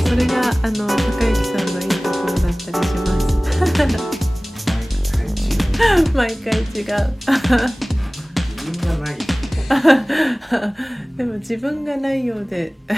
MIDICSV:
0, 0, Header, 1, 5, 480
1, 0, Start_track
1, 0, Tempo, 461538
1, 539, Time_signature, 4, 2, 24, 8
1, 11203, End_track
2, 0, Start_track
2, 0, Title_t, "Alto saxophone"
2, 0, Program_c, 0, 65
2, 60, Note_on_c, 0, 71, 93
2, 154, Note_off_c, 0, 71, 0
2, 209, Note_on_c, 0, 71, 80
2, 267, Note_off_c, 0, 71, 0
2, 300, Note_on_c, 0, 69, 89
2, 394, Note_off_c, 0, 69, 0
2, 452, Note_on_c, 0, 69, 79
2, 509, Note_off_c, 0, 69, 0
2, 929, Note_on_c, 0, 71, 89
2, 987, Note_off_c, 0, 71, 0
2, 1022, Note_on_c, 0, 71, 82
2, 1115, Note_off_c, 0, 71, 0
2, 1261, Note_on_c, 0, 71, 99
2, 1740, Note_off_c, 0, 71, 0
2, 11203, End_track
3, 0, Start_track
3, 0, Title_t, "Tine electric piano"
3, 0, Program_c, 1, 4
3, 0, Note_on_c, 1, 62, 101
3, 0, Note_on_c, 1, 66, 90
3, 0, Note_on_c, 1, 67, 92
3, 0, Note_on_c, 1, 69, 110
3, 277, Note_off_c, 1, 62, 0
3, 277, Note_off_c, 1, 66, 0
3, 277, Note_off_c, 1, 67, 0
3, 277, Note_off_c, 1, 69, 0
3, 298, Note_on_c, 1, 61, 82
3, 298, Note_on_c, 1, 66, 70
3, 298, Note_on_c, 1, 67, 69
3, 298, Note_on_c, 1, 71, 91
3, 433, Note_off_c, 1, 61, 0
3, 433, Note_off_c, 1, 66, 0
3, 433, Note_off_c, 1, 67, 0
3, 433, Note_off_c, 1, 71, 0
3, 924, Note_on_c, 1, 67, 88
3, 925, Note_on_c, 1, 61, 99
3, 925, Note_on_c, 1, 66, 89
3, 925, Note_on_c, 1, 71, 110
3, 2096, Note_off_c, 1, 61, 0
3, 2096, Note_off_c, 1, 66, 0
3, 2096, Note_off_c, 1, 67, 0
3, 2096, Note_off_c, 1, 71, 0
3, 2126, Note_on_c, 1, 61, 80
3, 2126, Note_on_c, 1, 67, 69
3, 2127, Note_on_c, 1, 66, 71
3, 2127, Note_on_c, 1, 71, 89
3, 2448, Note_off_c, 1, 61, 0
3, 2448, Note_off_c, 1, 66, 0
3, 2448, Note_off_c, 1, 67, 0
3, 2448, Note_off_c, 1, 71, 0
3, 2846, Note_on_c, 1, 69, 105
3, 2847, Note_on_c, 1, 62, 93
3, 2847, Note_on_c, 1, 66, 90
3, 2847, Note_on_c, 1, 67, 88
3, 4117, Note_off_c, 1, 62, 0
3, 4117, Note_off_c, 1, 66, 0
3, 4117, Note_off_c, 1, 67, 0
3, 4117, Note_off_c, 1, 69, 0
3, 4140, Note_on_c, 1, 64, 74
3, 4140, Note_on_c, 1, 69, 84
3, 4141, Note_on_c, 1, 66, 70
3, 4274, Note_off_c, 1, 64, 0
3, 4274, Note_off_c, 1, 66, 0
3, 4274, Note_off_c, 1, 69, 0
3, 11203, End_track
4, 0, Start_track
4, 0, Title_t, "Detuned saw bass"
4, 0, Program_c, 2, 39
4, 0, Note_on_c, 2, 40, 93
4, 274, Note_off_c, 2, 40, 0
4, 1259, Note_on_c, 2, 33, 95
4, 1468, Note_off_c, 2, 33, 0
4, 2460, Note_on_c, 2, 28, 97
4, 2582, Note_off_c, 2, 28, 0
4, 3180, Note_on_c, 2, 28, 94
4, 3527, Note_off_c, 2, 28, 0
4, 3569, Note_on_c, 2, 35, 91
4, 3662, Note_on_c, 2, 40, 90
4, 3678, Note_off_c, 2, 35, 0
4, 4115, Note_off_c, 2, 40, 0
4, 5101, Note_on_c, 2, 30, 92
4, 5309, Note_off_c, 2, 30, 0
4, 5342, Note_on_c, 2, 33, 97
4, 5549, Note_off_c, 2, 33, 0
4, 5582, Note_on_c, 2, 30, 88
4, 6035, Note_off_c, 2, 30, 0
4, 6061, Note_on_c, 2, 28, 99
4, 6269, Note_off_c, 2, 28, 0
4, 11203, End_track
5, 0, Start_track
5, 0, Title_t, "Drums"
5, 58, Note_on_c, 9, 82, 63
5, 59, Note_on_c, 9, 36, 114
5, 60, Note_on_c, 9, 38, 113
5, 162, Note_off_c, 9, 82, 0
5, 163, Note_off_c, 9, 36, 0
5, 164, Note_off_c, 9, 38, 0
5, 207, Note_on_c, 9, 40, 68
5, 207, Note_on_c, 9, 42, 59
5, 213, Note_on_c, 9, 82, 36
5, 299, Note_on_c, 9, 38, 59
5, 299, Note_on_c, 9, 46, 103
5, 311, Note_off_c, 9, 40, 0
5, 311, Note_off_c, 9, 42, 0
5, 317, Note_off_c, 9, 82, 0
5, 403, Note_off_c, 9, 38, 0
5, 403, Note_off_c, 9, 46, 0
5, 444, Note_on_c, 9, 82, 83
5, 447, Note_on_c, 9, 40, 70
5, 535, Note_off_c, 9, 82, 0
5, 535, Note_on_c, 9, 82, 66
5, 539, Note_on_c, 9, 36, 117
5, 539, Note_on_c, 9, 42, 68
5, 551, Note_off_c, 9, 40, 0
5, 639, Note_off_c, 9, 82, 0
5, 643, Note_off_c, 9, 36, 0
5, 643, Note_off_c, 9, 42, 0
5, 684, Note_on_c, 9, 82, 40
5, 778, Note_on_c, 9, 46, 116
5, 788, Note_off_c, 9, 82, 0
5, 882, Note_off_c, 9, 46, 0
5, 923, Note_on_c, 9, 82, 72
5, 1019, Note_on_c, 9, 36, 125
5, 1019, Note_on_c, 9, 38, 116
5, 1022, Note_off_c, 9, 82, 0
5, 1022, Note_on_c, 9, 82, 61
5, 1123, Note_off_c, 9, 36, 0
5, 1123, Note_off_c, 9, 38, 0
5, 1126, Note_off_c, 9, 82, 0
5, 1166, Note_on_c, 9, 42, 39
5, 1173, Note_on_c, 9, 82, 38
5, 1258, Note_on_c, 9, 46, 99
5, 1270, Note_off_c, 9, 42, 0
5, 1277, Note_off_c, 9, 82, 0
5, 1362, Note_off_c, 9, 46, 0
5, 1397, Note_on_c, 9, 82, 78
5, 1406, Note_on_c, 9, 42, 72
5, 1498, Note_off_c, 9, 42, 0
5, 1498, Note_on_c, 9, 42, 75
5, 1501, Note_off_c, 9, 82, 0
5, 1502, Note_on_c, 9, 82, 60
5, 1602, Note_off_c, 9, 42, 0
5, 1606, Note_off_c, 9, 82, 0
5, 1644, Note_on_c, 9, 82, 41
5, 1646, Note_on_c, 9, 38, 61
5, 1739, Note_on_c, 9, 37, 64
5, 1739, Note_on_c, 9, 46, 120
5, 1748, Note_off_c, 9, 82, 0
5, 1750, Note_off_c, 9, 38, 0
5, 1843, Note_off_c, 9, 37, 0
5, 1843, Note_off_c, 9, 46, 0
5, 1885, Note_on_c, 9, 82, 72
5, 1886, Note_on_c, 9, 42, 71
5, 1976, Note_off_c, 9, 82, 0
5, 1976, Note_on_c, 9, 82, 68
5, 1980, Note_on_c, 9, 37, 77
5, 1980, Note_on_c, 9, 38, 113
5, 1990, Note_off_c, 9, 42, 0
5, 2080, Note_off_c, 9, 82, 0
5, 2084, Note_off_c, 9, 37, 0
5, 2084, Note_off_c, 9, 38, 0
5, 2127, Note_on_c, 9, 37, 75
5, 2127, Note_on_c, 9, 42, 57
5, 2130, Note_on_c, 9, 82, 39
5, 2219, Note_on_c, 9, 46, 106
5, 2231, Note_off_c, 9, 37, 0
5, 2231, Note_off_c, 9, 42, 0
5, 2234, Note_off_c, 9, 82, 0
5, 2323, Note_off_c, 9, 46, 0
5, 2366, Note_on_c, 9, 37, 95
5, 2373, Note_on_c, 9, 82, 82
5, 2459, Note_on_c, 9, 42, 63
5, 2460, Note_on_c, 9, 36, 114
5, 2468, Note_off_c, 9, 82, 0
5, 2468, Note_on_c, 9, 82, 58
5, 2470, Note_off_c, 9, 37, 0
5, 2563, Note_off_c, 9, 42, 0
5, 2564, Note_off_c, 9, 36, 0
5, 2572, Note_off_c, 9, 82, 0
5, 2614, Note_on_c, 9, 82, 38
5, 2699, Note_on_c, 9, 46, 113
5, 2718, Note_off_c, 9, 82, 0
5, 2803, Note_off_c, 9, 46, 0
5, 2851, Note_on_c, 9, 82, 76
5, 2938, Note_on_c, 9, 38, 116
5, 2941, Note_on_c, 9, 36, 116
5, 2945, Note_off_c, 9, 82, 0
5, 2945, Note_on_c, 9, 82, 65
5, 3042, Note_off_c, 9, 38, 0
5, 3045, Note_off_c, 9, 36, 0
5, 3049, Note_off_c, 9, 82, 0
5, 3087, Note_on_c, 9, 82, 37
5, 3088, Note_on_c, 9, 42, 35
5, 3180, Note_on_c, 9, 46, 97
5, 3191, Note_off_c, 9, 82, 0
5, 3192, Note_off_c, 9, 42, 0
5, 3284, Note_off_c, 9, 46, 0
5, 3328, Note_on_c, 9, 82, 73
5, 3329, Note_on_c, 9, 42, 67
5, 3421, Note_off_c, 9, 42, 0
5, 3421, Note_on_c, 9, 36, 116
5, 3421, Note_on_c, 9, 42, 68
5, 3425, Note_off_c, 9, 82, 0
5, 3425, Note_on_c, 9, 82, 62
5, 3525, Note_off_c, 9, 36, 0
5, 3525, Note_off_c, 9, 42, 0
5, 3529, Note_off_c, 9, 82, 0
5, 3573, Note_on_c, 9, 82, 42
5, 3661, Note_on_c, 9, 46, 111
5, 3677, Note_off_c, 9, 82, 0
5, 3765, Note_off_c, 9, 46, 0
5, 3807, Note_on_c, 9, 40, 68
5, 3807, Note_on_c, 9, 42, 65
5, 3809, Note_on_c, 9, 82, 83
5, 3900, Note_on_c, 9, 38, 112
5, 3901, Note_on_c, 9, 36, 116
5, 3910, Note_off_c, 9, 82, 0
5, 3910, Note_on_c, 9, 82, 62
5, 3911, Note_off_c, 9, 40, 0
5, 3911, Note_off_c, 9, 42, 0
5, 4004, Note_off_c, 9, 38, 0
5, 4005, Note_off_c, 9, 36, 0
5, 4014, Note_off_c, 9, 82, 0
5, 4049, Note_on_c, 9, 40, 70
5, 4049, Note_on_c, 9, 42, 53
5, 4052, Note_on_c, 9, 82, 38
5, 4142, Note_on_c, 9, 46, 97
5, 4153, Note_off_c, 9, 40, 0
5, 4153, Note_off_c, 9, 42, 0
5, 4156, Note_off_c, 9, 82, 0
5, 4246, Note_off_c, 9, 46, 0
5, 4285, Note_on_c, 9, 82, 76
5, 4288, Note_on_c, 9, 40, 70
5, 4381, Note_on_c, 9, 36, 119
5, 4382, Note_on_c, 9, 42, 61
5, 4387, Note_off_c, 9, 82, 0
5, 4387, Note_on_c, 9, 82, 74
5, 4392, Note_off_c, 9, 40, 0
5, 4485, Note_off_c, 9, 36, 0
5, 4486, Note_off_c, 9, 42, 0
5, 4491, Note_off_c, 9, 82, 0
5, 4529, Note_on_c, 9, 82, 39
5, 4621, Note_on_c, 9, 46, 105
5, 4633, Note_off_c, 9, 82, 0
5, 4725, Note_off_c, 9, 46, 0
5, 4770, Note_on_c, 9, 82, 80
5, 4861, Note_on_c, 9, 36, 127
5, 4861, Note_on_c, 9, 38, 120
5, 4866, Note_off_c, 9, 82, 0
5, 4866, Note_on_c, 9, 82, 64
5, 4965, Note_off_c, 9, 36, 0
5, 4965, Note_off_c, 9, 38, 0
5, 4970, Note_off_c, 9, 82, 0
5, 5009, Note_on_c, 9, 42, 35
5, 5009, Note_on_c, 9, 82, 38
5, 5102, Note_on_c, 9, 46, 94
5, 5113, Note_off_c, 9, 42, 0
5, 5113, Note_off_c, 9, 82, 0
5, 5206, Note_off_c, 9, 46, 0
5, 5247, Note_on_c, 9, 82, 85
5, 5249, Note_on_c, 9, 42, 63
5, 5336, Note_off_c, 9, 82, 0
5, 5336, Note_on_c, 9, 82, 64
5, 5342, Note_off_c, 9, 42, 0
5, 5342, Note_on_c, 9, 36, 118
5, 5342, Note_on_c, 9, 42, 66
5, 5440, Note_off_c, 9, 82, 0
5, 5446, Note_off_c, 9, 36, 0
5, 5446, Note_off_c, 9, 42, 0
5, 5488, Note_on_c, 9, 82, 37
5, 5581, Note_on_c, 9, 46, 104
5, 5592, Note_off_c, 9, 82, 0
5, 5685, Note_off_c, 9, 46, 0
5, 5728, Note_on_c, 9, 40, 69
5, 5728, Note_on_c, 9, 42, 61
5, 5734, Note_on_c, 9, 82, 83
5, 5819, Note_off_c, 9, 82, 0
5, 5819, Note_on_c, 9, 82, 70
5, 5821, Note_on_c, 9, 36, 117
5, 5821, Note_on_c, 9, 38, 116
5, 5832, Note_off_c, 9, 40, 0
5, 5832, Note_off_c, 9, 42, 0
5, 5923, Note_off_c, 9, 82, 0
5, 5925, Note_off_c, 9, 36, 0
5, 5925, Note_off_c, 9, 38, 0
5, 5966, Note_on_c, 9, 82, 38
5, 5969, Note_on_c, 9, 40, 68
5, 5969, Note_on_c, 9, 42, 51
5, 6061, Note_on_c, 9, 46, 91
5, 6070, Note_off_c, 9, 82, 0
5, 6073, Note_off_c, 9, 40, 0
5, 6073, Note_off_c, 9, 42, 0
5, 6165, Note_off_c, 9, 46, 0
5, 6207, Note_on_c, 9, 40, 71
5, 6210, Note_on_c, 9, 82, 81
5, 6300, Note_on_c, 9, 42, 61
5, 6301, Note_on_c, 9, 36, 118
5, 6311, Note_off_c, 9, 40, 0
5, 6314, Note_off_c, 9, 82, 0
5, 6404, Note_off_c, 9, 42, 0
5, 6405, Note_off_c, 9, 36, 0
5, 6540, Note_on_c, 9, 46, 101
5, 6644, Note_off_c, 9, 46, 0
5, 6781, Note_on_c, 9, 36, 124
5, 6781, Note_on_c, 9, 38, 120
5, 6885, Note_off_c, 9, 36, 0
5, 6885, Note_off_c, 9, 38, 0
5, 6927, Note_on_c, 9, 42, 33
5, 7021, Note_on_c, 9, 46, 86
5, 7031, Note_off_c, 9, 42, 0
5, 7125, Note_off_c, 9, 46, 0
5, 7168, Note_on_c, 9, 42, 62
5, 7261, Note_off_c, 9, 42, 0
5, 7261, Note_on_c, 9, 36, 119
5, 7261, Note_on_c, 9, 42, 66
5, 7365, Note_off_c, 9, 36, 0
5, 7365, Note_off_c, 9, 42, 0
5, 7501, Note_on_c, 9, 46, 102
5, 7605, Note_off_c, 9, 46, 0
5, 7649, Note_on_c, 9, 40, 65
5, 7649, Note_on_c, 9, 42, 61
5, 7740, Note_on_c, 9, 38, 114
5, 7741, Note_on_c, 9, 36, 118
5, 7753, Note_off_c, 9, 40, 0
5, 7753, Note_off_c, 9, 42, 0
5, 7844, Note_off_c, 9, 38, 0
5, 7845, Note_off_c, 9, 36, 0
5, 7888, Note_on_c, 9, 40, 67
5, 7888, Note_on_c, 9, 42, 49
5, 7981, Note_on_c, 9, 46, 87
5, 7992, Note_off_c, 9, 40, 0
5, 7992, Note_off_c, 9, 42, 0
5, 8085, Note_off_c, 9, 46, 0
5, 8128, Note_on_c, 9, 40, 68
5, 8221, Note_on_c, 9, 36, 116
5, 8221, Note_on_c, 9, 42, 61
5, 8232, Note_off_c, 9, 40, 0
5, 8325, Note_off_c, 9, 36, 0
5, 8325, Note_off_c, 9, 42, 0
5, 8461, Note_on_c, 9, 46, 96
5, 8565, Note_off_c, 9, 46, 0
5, 8700, Note_on_c, 9, 38, 114
5, 8701, Note_on_c, 9, 36, 116
5, 8804, Note_off_c, 9, 38, 0
5, 8805, Note_off_c, 9, 36, 0
5, 8849, Note_on_c, 9, 42, 32
5, 8941, Note_on_c, 9, 46, 85
5, 8953, Note_off_c, 9, 42, 0
5, 9045, Note_off_c, 9, 46, 0
5, 9089, Note_on_c, 9, 42, 63
5, 9181, Note_on_c, 9, 36, 116
5, 9182, Note_off_c, 9, 42, 0
5, 9182, Note_on_c, 9, 42, 63
5, 9285, Note_off_c, 9, 36, 0
5, 9286, Note_off_c, 9, 42, 0
5, 9422, Note_on_c, 9, 46, 94
5, 9526, Note_off_c, 9, 46, 0
5, 9569, Note_on_c, 9, 40, 62
5, 9569, Note_on_c, 9, 42, 61
5, 9661, Note_on_c, 9, 36, 114
5, 9661, Note_on_c, 9, 38, 113
5, 9673, Note_off_c, 9, 40, 0
5, 9673, Note_off_c, 9, 42, 0
5, 9765, Note_off_c, 9, 36, 0
5, 9765, Note_off_c, 9, 38, 0
5, 9810, Note_on_c, 9, 40, 64
5, 9810, Note_on_c, 9, 42, 47
5, 9900, Note_on_c, 9, 36, 107
5, 9902, Note_on_c, 9, 49, 78
5, 9914, Note_off_c, 9, 40, 0
5, 9914, Note_off_c, 9, 42, 0
5, 10004, Note_off_c, 9, 36, 0
5, 10006, Note_off_c, 9, 49, 0
5, 11203, End_track
0, 0, End_of_file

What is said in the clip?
それがあの高之さんのいいところだったりします。毎回違う。毎回違う。自分がない人。でも自分がないようで